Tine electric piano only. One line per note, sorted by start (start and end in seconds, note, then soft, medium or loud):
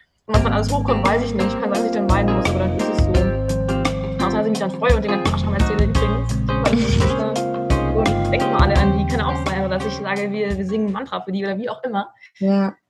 0.34 0.82 G3 soft
0.34 0.82 A#3 soft
0.34 0.82 C4 medium
1.04 1.20 A#3 medium
1.04 1.20 A#4 medium
1.39 1.55 C4 medium
1.39 1.55 C5 medium
1.74 2.06 G3 soft
1.74 2.06 A#3 soft
1.74 2.06 C4 soft
1.74 2.07 F4 medium
1.74 2.10 F5 medium
2.09 2.76 D#4 medium
2.09 2.79 D#5 medium
2.80 3.13 D#4 medium
2.80 3.16 D#5 medium
3.14 3.48 C4 medium
3.14 3.47 C5 medium
3.48 4.51 D#3 medium
3.48 4.51 F3 soft
3.48 4.51 G3 soft
3.48 5.57 C4 medium
3.48 5.55 C5 medium
5.24 5.91 D#3 medium
5.24 5.92 F#3 medium
5.24 5.92 A3 medium
6.30 6.78 C#3 medium
6.30 6.78 G#3 soft
6.30 6.78 C4 medium
6.66 6.99 A#3 medium
6.66 7.02 A#4 medium
7.01 7.34 C4 medium
7.01 7.37 C5 medium
7.36 7.69 F4 medium
7.36 7.72 F5 medium
7.70 7.98 D#4 medium
7.70 8.00 D#5 medium
7.98 8.05 G5 medium
8.06 8.37 C#3 soft
8.06 8.38 G#3 soft
8.06 8.38 C4 medium
8.06 8.39 F4 medium
8.06 8.42 F5 medium
8.39 9.77 G4 medium
8.39 9.76 G5 medium
8.75 9.23 C#3 medium
8.75 9.23 F3 soft
8.75 9.23 G3 medium
8.75 9.24 C4 medium
10.85 11.52 C#3 medium
10.85 11.52 G3 soft
10.85 11.52 B3 medium